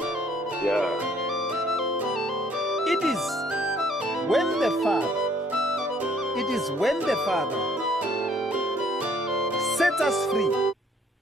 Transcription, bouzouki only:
0.00 0.48 A2 medium
0.00 0.50 D3 medium
0.00 0.51 A3 medium
0.00 0.52 F4 medium
0.50 0.77 A2 medium
0.50 0.78 D3 medium
0.50 0.76 A3 medium
0.50 0.75 F4 medium
0.76 1.00 D3 soft
0.76 1.01 A3 soft
0.76 1.00 F4 soft
0.99 1.48 A2 medium
0.99 1.49 F3 medium
0.99 1.50 C4 medium
0.99 1.51 F4 medium
1.49 1.98 A2 medium
1.49 2.00 F3 medium
1.49 2.01 C4 medium
1.49 2.01 F4 medium
1.99 2.49 A2 medium
1.99 2.50 D3 medium
1.99 2.51 B3 medium
1.99 2.51 G4 medium
2.50 2.99 A2 medium
2.50 3.00 D3 medium
2.50 3.01 B3 medium
2.50 3.01 G4 medium
3.00 3.49 G2 medium
3.00 3.50 D3 medium
3.00 3.51 C4 medium
3.00 3.51 E4 medium
3.50 3.77 G2 medium
3.50 3.78 D3 medium
3.50 3.78 C4 medium
3.50 3.76 E4 medium
3.77 4.01 D3 soft
3.77 4.01 C4 soft
3.77 4.01 E4 soft
4.00 4.49 A2 medium
4.00 4.50 E3 medium
4.00 4.51 C4 medium
4.00 4.52 E4 medium
4.51 5.00 A2 medium
4.51 5.01 E3 medium
4.51 5.02 C4 medium
4.51 5.02 E4 medium
5.01 5.49 G2 medium
5.01 5.50 D3 medium
5.01 5.51 B3 medium
5.01 5.53 D4 medium
5.50 5.77 G2 medium
5.50 5.78 D3 medium
5.50 5.78 B3 medium
5.50 5.76 D4 medium
5.77 6.01 D3 soft
5.77 6.01 B3 soft
5.77 6.01 D4 soft
6.00 6.49 G2 medium
6.00 6.50 E3 medium
6.00 6.51 C4 medium
6.00 6.52 D4 medium
6.50 6.77 G2 medium
6.50 6.78 E3 medium
6.50 6.78 C4 medium
6.50 6.76 D4 medium
6.78 7.01 E3 soft
6.78 7.02 C4 soft
6.78 7.01 D4 soft
7.00 7.49 G2 medium
7.00 7.50 D3 medium
7.00 7.51 B3 medium
7.00 7.52 E4 medium
7.50 7.77 G2 medium
7.50 7.78 D3 medium
7.50 7.78 B3 medium
7.50 7.76 E4 medium
7.77 8.02 D3 soft
7.77 8.02 B3 soft
7.77 8.01 E4 soft
8.01 8.50 A2 medium
8.01 8.51 G3 medium
8.01 8.52 C4 medium
8.01 8.52 F4 medium
8.51 8.78 A2 medium
8.51 8.78 G3 medium
8.51 8.77 C4 medium
8.51 8.76 F4 medium
8.77 9.01 G3 soft
8.77 9.01 C4 soft
8.77 9.01 F4 medium
9.00 9.49 A2 medium
9.00 9.52 D3 medium
9.00 9.52 D4 medium
9.00 9.52 F4 medium
9.50 9.78 A2 medium
9.50 9.78 D3 medium
9.50 9.78 D4 medium
9.50 9.76 F4 medium
9.78 10.00 D3 soft
9.78 10.01 D4 soft
9.78 10.01 F4 soft
10.00 10.49 G2 medium
10.00 10.51 D3 medium
10.00 10.51 B3 medium
10.00 10.53 G4 medium
10.50 10.73 G2 medium
10.50 10.73 D3 medium
10.50 10.73 B3 medium
10.50 10.73 G4 medium

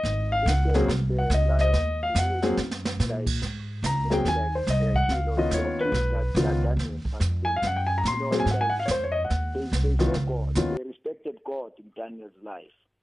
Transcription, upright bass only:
0.03 0.45 G#1 medium
0.46 0.87 C#2 medium
0.88 1.29 C2 medium
1.30 1.71 C#2 loud
1.73 2.14 D#2 medium
2.15 2.56 F2 medium
2.57 2.98 F#2 medium
3.00 3.40 A#2 medium
3.42 3.82 G#2 medium
3.83 4.24 C#2 medium
4.25 4.66 D#2 medium
4.67 5.08 C2 medium
5.08 5.50 C#2 medium
5.51 5.91 D#2 medium
5.92 6.34 B1 medium
6.35 6.76 C#2 medium
6.77 7.03 D#2 medium
7.05 muted upright bass stroke soft
7.20 7.61 F2 medium
7.62 8.03 F#2 medium
8.04 8.45 A#2 medium
8.45 8.87 G#2 medium
8.88 9.29 F2 medium
9.30 9.71 D#2 medium
9.72 10.13 C2 medium
10.14 10.55 C#2 medium
10.55 10.77 D#2 medium

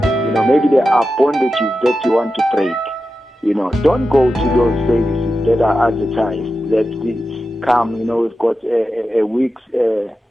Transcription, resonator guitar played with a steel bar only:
0.03 0.36 E5 medium
0.36 0.84 G5 medium
0.86 1.01 G5 loud
1.02 1.33 A5 loud
1.33 1.52 G5 medium
1.53 1.87 E5 medium
1.86 2.04 A5 loud
2.03 2.36 E5 loud
2.39 2.58 G5 medium
2.57 4.09 E5 medium
4.35 8.09 A5 medium

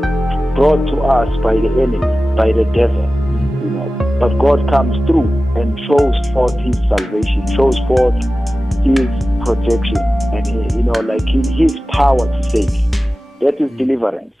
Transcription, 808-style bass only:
0.04 1.24 F1 loud
1.28 1.99 F1 loud
2.02 2.73 C#2 loud
2.76 3.48 C#2 loud
4.00 5.20 C#2 loud
5.24 5.72 C#2 loud
5.99 6.37 A#1 loud
6.36 6.71 A1 loud
6.73 6.97 A#1 loud
7.23 7.94 A#1 loud
7.97 8.68 A#1 loud
8.71 9.19 A#1 loud
9.21 9.92 A#1 loud
9.95 10.67 A#1 loud
10.70 10.94 A#1 loud
11.19 11.67 A#1 loud
11.94 12.65 A#1 loud
12.68 12.92 A#1 loud

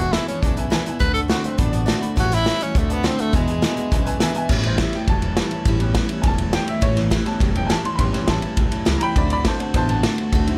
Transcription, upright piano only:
0.01 0.09 E5 medium
0.01 0.09 G#5 medium
0.13 0.22 B4 medium
0.13 0.22 E5 medium
0.13 0.23 G#5 medium
0.28 0.37 B4 medium
0.28 0.37 E5 medium
0.28 0.37 B5 medium
0.43 0.51 B4 medium
0.43 0.52 E5 medium
0.43 0.52 G#5 medium
0.57 0.66 B4 medium
0.57 0.66 E5 medium
0.57 0.67 G#5 loud
0.71 0.80 B4 loud
0.71 0.80 E5 loud
0.71 0.81 G#5 loud
0.86 0.95 B4 medium
0.86 0.95 E5 medium
0.86 0.96 G#5 loud
1.01 1.10 D5 medium
1.01 1.10 F#5 medium
1.01 1.10 A5 loud
1.15 1.24 D5 medium
1.15 1.24 F#5 medium
1.15 1.25 A5 medium
1.30 1.38 D5 medium
1.30 1.39 F#5 medium
1.30 1.39 A5 medium
1.44 1.53 D5 medium
1.44 1.53 F#5 medium
1.44 1.54 A5 medium
1.57 1.67 D5 medium
1.57 1.67 F#5 medium
1.57 1.68 B5 medium
1.72 1.81 D5 loud
1.72 1.82 F#5 medium
1.72 1.82 A5 loud
1.86 1.96 D5 loud
1.86 1.96 F#5 loud
1.86 1.97 A5 loud
2.00 2.10 D5 medium
2.00 2.11 F#5 medium
2.00 2.11 B5 loud
2.16 2.25 C#5 medium
2.16 2.26 E5 medium
2.16 2.26 A5 loud
2.31 2.40 C#5 medium
2.31 2.40 E5 medium
2.31 2.41 G5 medium
2.46 2.55 C#5 medium
2.46 2.56 A5 medium
2.61 2.70 C#5 medium
2.61 2.70 E5 medium
2.61 2.71 G5 medium
2.75 2.84 D5 medium
2.75 2.84 F#5 medium
2.75 2.85 A5 medium
2.89 2.98 D5 medium
2.89 2.99 F#5 medium
2.89 2.99 A5 loud
3.04 3.13 D5 loud
3.04 3.13 F#5 medium
3.04 3.14 A5 loud
3.18 3.27 D5 medium
3.18 3.28 F#5 medium
3.18 3.28 A5 medium
3.33 3.42 B4 medium
3.33 3.42 E5 medium
3.33 3.43 G#5 loud
3.48 3.56 B4 medium
3.48 3.57 E5 medium
3.48 3.57 G#5 medium
3.63 3.71 B4 medium
3.63 3.71 E5 medium
3.63 3.72 G#5 medium
3.76 3.85 B4 medium
3.76 3.86 E5 medium
3.76 3.86 F#5 medium
3.91 4.00 B4 medium
3.91 4.01 E5 medium
3.91 4.01 G#5 medium
4.05 4.15 B4 loud
4.05 4.15 E5 medium
4.05 4.15 G#5 loud
4.20 4.29 B4 loud
4.20 4.29 E5 loud
4.20 4.30 G#5 loud
4.35 4.44 B4 medium
4.35 4.44 E5 medium
4.35 4.44 G#5 loud
4.50 4.91 G3 medium
4.50 4.92 B3 medium
4.50 4.92 C#4 medium
4.67 4.80 C5 medium
4.81 4.94 E5 medium
4.95 5.08 G5 medium
5.09 5.65 A5 loud
5.80 6.22 G3 medium
5.80 6.22 B3 medium
5.80 6.23 C#4 medium
6.22 6.38 G3 soft
6.22 6.38 B3 soft
6.22 6.38 C#4 medium
6.22 6.24 G#5 medium
6.27 6.54 A5 loud
6.54 6.68 G5 loud
6.69 6.83 E5 loud
6.83 6.97 C#5 loud
7.25 7.97 G3 soft
7.25 7.97 B3 soft
7.25 7.98 C#4 medium
7.25 7.55 A5 medium
7.56 7.70 G5 medium
7.67 7.69 G#5 medium
7.71 7.85 A5 loud
7.86 7.99 C6 loud
7.96 8.11 G3 medium
7.96 8.12 B3 soft
7.96 8.12 C#4 medium
7.96 7.98 B5 medium
8.00 8.28 C6 loud
8.13 8.55 G3 medium
8.13 8.55 B3 medium
8.13 8.55 C#4 medium
8.30 8.85 A5 loud
8.98 9.15 G5 loud
8.98 9.00 A#5 medium
9.03 9.16 B5 loud
9.16 9.57 F#3 medium
9.16 9.58 C4 medium
9.16 9.58 E4 medium
9.16 9.30 D5 medium
9.16 9.31 B5 loud
9.32 9.45 D5 medium
9.32 9.46 B5 loud
9.46 9.59 C5 medium
9.46 9.60 A5 medium
9.61 9.73 C5 medium
9.61 9.74 A5 medium
9.75 9.87 F#3 medium
9.75 9.87 C4 soft
9.75 9.88 E4 medium
9.75 9.88 C5 medium
9.75 9.89 A5 loud
9.90 10.46 A5 loud
10.47 10.58 F#3 medium
10.47 10.58 C4 medium
10.47 10.58 E4 medium

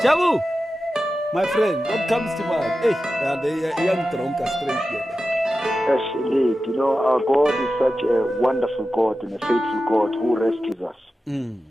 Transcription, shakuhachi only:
0.00 0.95 E5 medium
0.94 1.42 D5 medium
1.44 1.93 D5 medium
1.92 3.46 E5 medium
3.70 3.79 A5 medium
3.77 4.71 F5 medium
4.70 5.09 E5 medium
5.10 5.19 F5 soft
5.17 5.63 E5 medium
5.64 7.54 A4 medium
7.53 9.15 B4 medium
9.44 10.72 E4 medium

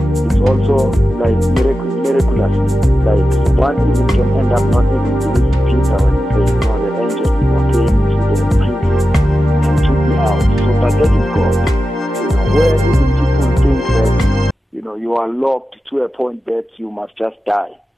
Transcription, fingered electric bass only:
0.00 0.27 D2 loud
0.30 0.91 G1 medium
0.93 1.08 G1 medium
1.24 1.53 F1 loud
2.36 2.80 G1 medium
2.83 3.43 C2 loud
3.46 3.61 C2 medium
3.77 4.06 A#1 medium
4.09 5.33 G1 loud
5.36 5.96 C2 loud
5.99 6.14 C2 medium
6.30 6.58 A#1 medium
7.42 7.85 C2 medium
7.88 8.48 G1 loud
8.51 8.66 G1 medium
8.82 9.11 F1 loud
9.14 10.38 D2 loud
10.41 11.01 G1 loud
11.04 11.19 G1 medium
11.35 11.64 F1 loud
12.47 12.91 G1 medium
12.93 13.54 C2 medium
13.57 13.71 C2 medium
13.89 14.16 A#1 loud
14.20 14.51 G1 loud

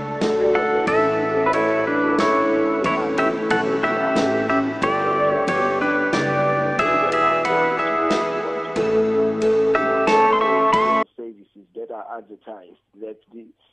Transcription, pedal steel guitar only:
0.00 0.49 A4 medium
0.55 0.86 A4 medium
0.55 0.87 F#5 medium
0.88 1.43 A4 medium
0.88 1.48 E5 loud
1.46 1.53 B4 medium
1.54 1.84 E4 medium
1.54 1.87 C#5 medium
1.87 2.17 D4 medium
1.87 2.20 B4 medium
2.20 2.81 E4 medium
2.20 2.81 C#5 medium
2.86 2.95 E4 medium
2.86 2.95 C#5 medium
3.18 3.27 G4 medium
3.18 3.27 E5 medium
3.51 3.60 A4 medium
3.51 3.60 F#5 loud
3.83 4.45 G4 medium
3.83 4.45 E5 loud
4.50 4.58 G4 medium
4.50 4.58 E5 medium
4.83 5.44 G4 medium
4.83 5.30 D5 loud
5.30 5.48 C#5 loud
5.48 5.78 G4 medium
5.48 5.79 C#5 medium
5.81 6.11 D4 medium
5.81 6.15 B4 medium
6.13 6.75 G4 medium
6.13 6.81 D5 medium
6.79 7.10 G#4 medium
6.79 7.12 E5 loud
7.13 7.43 G#4 medium
7.13 7.44 E5 loud
7.45 7.75 B4 medium
7.45 7.79 F#5 medium
7.79 8.40 G#4 medium
7.79 8.40 E5 medium
9.75 10.06 G4 medium
9.75 10.05 E5 medium
10.07 10.32 C#5 medium
10.07 10.32 A5 loud
10.33 10.40 C6 medium
10.41 10.72 E5 medium
10.41 10.71 C#6 medium
10.73 11.03 E5 medium
10.73 11.03 C#6 loud

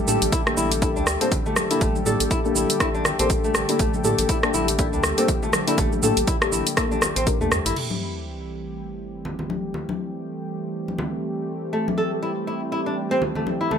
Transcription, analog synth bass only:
0.08 0.17 A2 medium
0.22 0.29 A1 loud
0.57 0.98 A1 medium
0.96 1.03 D2 loud
1.07 1.16 D2 medium
1.81 1.91 A1 loud
2.06 2.16 A2 medium
2.20 2.27 A1 loud
2.56 2.65 A1 medium
3.19 3.49 A1 loud
3.55 3.64 A1 medium
3.79 3.89 A1 loud
4.04 4.14 A2 medium
4.19 4.26 A1 loud
4.54 4.94 A1 medium
4.93 5.00 D2 loud
5.03 5.13 D2 medium
5.78 5.87 A1 loud
6.03 6.12 A2 medium
6.17 6.24 A1 loud
6.52 6.62 A1 medium
7.16 7.40 A1 loud
7.41 7.48 E2 medium
7.51 7.61 E2 medium
7.66 7.73 A1 medium

